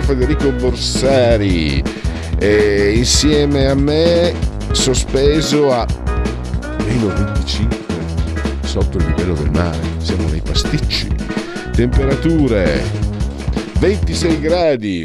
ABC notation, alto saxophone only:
X:1
M:4/4
L:1/16
Q:1/4=164
K:G#m
V:1 name="Alto saxophone"
z3 G B3 z8 z | z16 | z16 | z3 G F F z3 C2 z2 F F z |
z2 G2 z4 D2 z3 C3 | z16 | z16 | z3 G F F z6 z F3 |
z3 G B3 z8 z | z16 |]